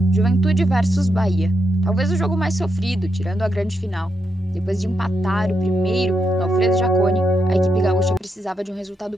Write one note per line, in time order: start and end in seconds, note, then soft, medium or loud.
0.00 3.61 F#2 medium
0.00 3.62 F#3 medium
3.63 8.17 F#2 medium
3.63 8.17 F#3 medium
3.63 8.17 F#4 medium
3.84 8.17 C#5 medium
4.07 8.17 F#5 medium
6.22 8.17 A5 medium